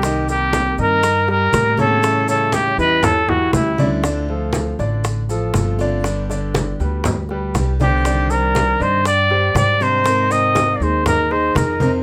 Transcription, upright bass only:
\new Staff \with { instrumentName = "Upright bass" } { \clef bass \time 4/4 \key c \minor \tempo 4 = 120 c,4. g,4. a,4~ | a,4. e,4. d,4~ | d,4. a,,4. g,,4~ | g,,4. d,4. c,4~ |
c,4. g,4. aes,4~ | aes,4. ees,4. f,4 | }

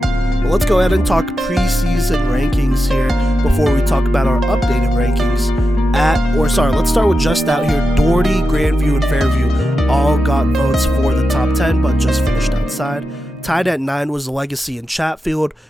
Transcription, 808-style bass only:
\new Staff \with { instrumentName = "808-style bass" } { \clef bass \time 4/4 \key d \phrygian \tempo 4 = 157 d,,4. d,,8. d,16. d,,16. r4 | d,,2~ d,,8 f,,4. | g,,4 g,8 g,,2~ g,,8 | g,,2~ g,,8 g,,4. |
ees,,4. ees,,8. ees,16. ees,,16. r4 | ees,,2~ ees,,8 g,,4. | c,4 c8 c,2~ c,8 | c,2~ c,8 c,4. |
d,,4 r2. | }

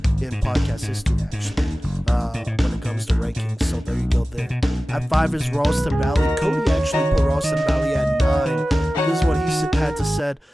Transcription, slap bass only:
\new Staff \with { instrumentName = "Slap bass" } { \clef bass \time 4/4 \key dis \phrygian \tempo 4 = 118 gis,,8 gis,16 gis,16 gis,,8 gis,8 gis,,8 gis,8 dis,8 fis,,8 | a,,8 a,16 a,16 a,,8 a,8 a,,8 a,8 e,8 b,,8~ | b,,8 b,16 b,16 b,,8 b,8 b,,8 b,8 b,,8 cis,8 | dis,8 dis8 dis,8 dis8 dis,8 dis8 dis8 cis,8 |
dis,8 dis8 dis,8 dis8 dis,8 dis8 dis8 gis,,8 | }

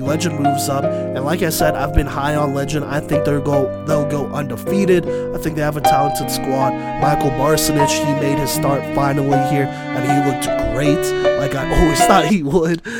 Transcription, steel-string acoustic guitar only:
\new Staff \with { instrumentName = "Steel-string acoustic guitar" } { \time 4/4 \key c \minor \tempo 4 = 78 << { <f c' ees' aes'>8 ees'8 c'8 ees'4 c'8 aes'8 ees'8 | b8 d'8 b4. b4. | bes8 ees'8 bes8 ees'4 bes8 g'8 ees'8 | c'8 d'8 c'8 d'4 c'4. | } \\ { aes,4 f4 aes,4 f4 | g,4 g4 d4 aes,8 b,8 | c4 ees4 g,4 ees4 | d4 fis4 d4 e8 fis8 | } >> }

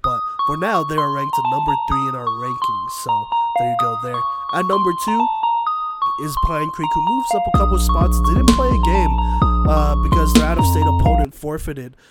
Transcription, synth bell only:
\new Staff \with { instrumentName = "Synth bell" } { \time 4/4 \key bes \minor \tempo 4 = 128 ees'''8. des'''8. des'''8 c'''8. bes''16 a''8 bes''8 | ees'''8. des'''8. c'''4 bes''8 bes''8 f''8 | ees'''8. des'''8. des'''8 c'''8. bes''16 a''8 bes''8 | ees'''8. des'''8. c'''4 bes''8 bes''8 f''8 |
ees'''8. des'''8. des'''8 c'''8. bes''16 a''8 bes''8 | ees'''8. des'''8. c'''4 bes''8 bes''8 f''8 | }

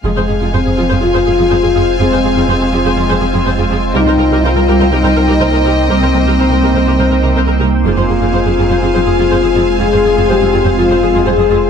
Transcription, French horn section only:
\new Staff \with { instrumentName = "French horn section" } { \time 4/4 \key f \minor \tempo 4 = 123 aes4 c'4 f'2 | c'4 c'2~ c'8 r8 | ees'4 f'4 ees'2 | c'2.~ c'8 r8 |
f'2 f'2 | aes'4 g'4 f'4 aes'4 | }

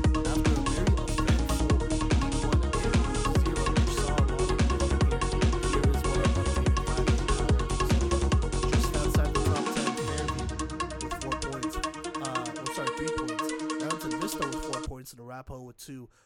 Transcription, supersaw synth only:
\new Staff \with { instrumentName = "Supersaw synth" } { \time 4/4 \key ees \minor \tempo 4 = 145 ees''16 ees'16 ces''16 ees'16 bes'16 ees'16 ees'16 ees'16 bes'16 ees'16 ees'16 bes'16 ees'16 ees'16 ees''16 ees'16 | ees'16 bes'16 ees'16 ees'16 aes'16 ees'16 ees'16 aes'16 ees'16 ees'16 aes'4~ aes'16 r16 | des''16 ges'16 bes'16 ges'16 bes'16 ges'16 ges'16 ges'16 aes'16 ges'16 ges'16 aes'16 ges'16 ges'16 des''16 ges'16 | ges'16 bes'16 ges'16 ges'16 aes'16 ges'16 ges'16 aes'16 ges'16 ges'16 des''4~ des''16 r16 |
des''16 ges'16 bes'16 ges'16 bes'16 ges'16 ges'16 ges'16 aes'16 ges'16 ges'16 aes'16 ges'16 ges'16 des''16 ges'16 | ges'16 bes'16 ges'16 ges'16 aes'16 ges'16 ges'16 ges'16 ges'16 ges'16 ges'4~ ges'16 r16 | bes'16 ees'16 ges'16 ees'16 ges'16 ees'16 ees'16 ees'16 f'16 ees'16 ees'16 f'16 ees'16 ees'16 bes'16 ees'16 | ees'16 ges'16 ees'16 ees'16 f'16 ees'16 ees'16 f'16 ees'16 ees'16 bes'4~ bes'16 r16 |
ees''16 ees'16 ces''16 ees'16 bes'16 ees'16 ees'16 ees'16 bes'16 ees'16 ees'16 bes'16 ees'16 ees'16 ees''16 ees'16 | }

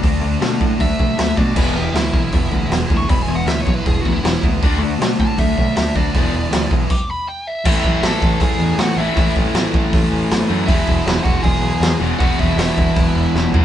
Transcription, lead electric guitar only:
\new Staff \with { instrumentName = "Lead electric guitar" } { \time 4/4 \key e \mixolydian \tempo 4 = 158 r2 e''4. d''8 | b'8 g'8 e'2 \tuplet 3/2 { r4 cis'''8 } | \tuplet 3/2 { b''8 gis''8 fis''8 e''8 cis''8 b'8 gis'8 fis'8 e'8 } e'8 r8 | r4. a''8 e''4 e''8 d''8~ |
d''4. r8 d'''8 b''8 g''8 e''8 | \key a \lydian <e' e''>4 <a' a''>4 <gis' gis''>4 <fis' fis''>8 <e' e''>8~ | <e' e''>8 r2. r8 | <e' e''>4. <fis' fis''>8 <gis' gis''>4. r8 |
<fis' fis''>8 <e' e''>8 <e' e''>2~ <e' e''>8 r8 | }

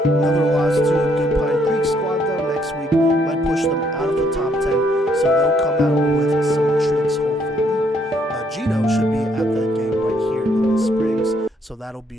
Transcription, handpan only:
<<
  \new Staff \with { instrumentName = "Handpan" } { \time 4/4 \key a \minor \tempo 4 = 84 << { r16 g''8 g''8 g''8. r16 g''8. g''8 g''8~ | g''16 g''8 g''8 g''8. r16 g''8. g''8 g''8~ | g''16 g''8 g''8 g''8. r16 g''8. g''8 g''8~ | g''16 f''16 a'8. b'8 c''16 a'8. c''8. b'8 | } \\ { d'8 r8 a'8 r16 a'8 r16 a'8 r16 d''8 r16 | e'8 r8 b'8 r16 b'8 r16 b'8 r16 e''8 r16 | d'8 r8 a'8 r16 a'8 r16 a'8 r16 d''8 r16 | a8 r8 e'8 r16 a'8 r16 a8 r16 e'8 r16 | } >> }
  \new Staff \with { instrumentName = "Handpan" } { \clef bass \time 4/4 \key a \minor d1 | e1 | d1 | a,1 | }
>>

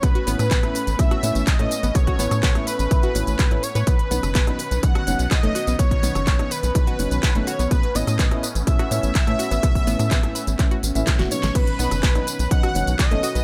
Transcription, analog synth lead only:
\new Staff \with { instrumentName = "Analog synth lead" } { \time 4/4 \key a \lydian \tempo 4 = 125 b'2 e''4 dis''4 | cis''4. b'2 cis''8 | b'2 fis''4 dis''4 | cis''4. b'2 cis''8 |
b'8 dis''4 r8 e''2~ | e''2. r8 cis''8 | b'2 fis''4 dis''4 | }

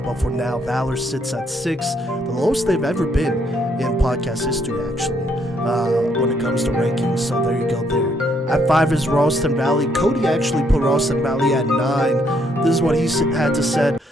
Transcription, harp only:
\new Staff \with { instrumentName = "Harp" } { \clef bass \time 3/4 \key c \minor \tempo 4 = 103 <c ees g bes c'>8 g8 bes4 c4 | \key bes \major f8 g8 a8 d8 c8 f8 | f8 g8 a8 d8 c8 f8 | f8 g8 bes8 d8 c8 f8 |
f8 g8 bes8 d8 c8 f8 | ees8 g8 bes8 d8 c8 ees8 | ees8 g8 bes8 d8 c8 ees8 | f8 g8 bes8 d8 c8 f8 | }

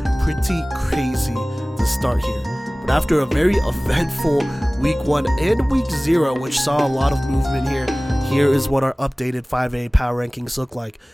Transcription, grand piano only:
\new Staff \with { instrumentName = "Grand piano" } { \clef bass \time 4/4 \key c \minor \tempo 4 = 138 c8 c4 c'8 c8 c8 c8 ees'8 | c,8 c,4 bes8 c,8 c,8 c,8 ees'8 | c,8 c,4 bes8 c,8 c,8 c,8 c'8 | c8 c4 bes8 c8 c8 c8 d'8 |
c8 c4 c'8 c8 c8 c8 ees'8 | }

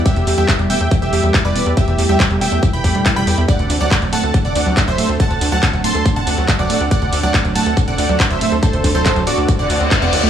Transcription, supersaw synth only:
\new Staff \with { instrumentName = "Supersaw synth" } { \time 4/4 \key d \mixolydian \tempo 4 = 140 <g' e''>8 r16 <g' e''>8 r16 <e'' g''>8 r16 <g' e''>8. r16 <b' d''>8 r16 | <g' e''>8 r16 <g' e''>8 r16 <e'' g''>8 r16 <g'' b''>8. r16 <g'' b''>8 r16 | <d'' fis''>8 r16 <d'' fis''>8 r16 <fis'' a''>8 r16 <d'' fis''>8. r16 <c'' e''>8 r16 | <fis'' a''>8 r16 <fis'' a''>8 r16 <a'' c'''>8 r16 <fis'' a''>8. r16 <d'' fis''>8 r16 |
<d'' fis''>8 r16 <d'' fis''>8 r16 <fis'' a''>8 r16 <d'' fis''>8. r16 <c'' e''>8 r16 | <a' c''>8 r16 <a' c''>8 r16 <fis' d''>8 r16 <d'' fis''>8. r16 <d'' fis''>8 r16 | }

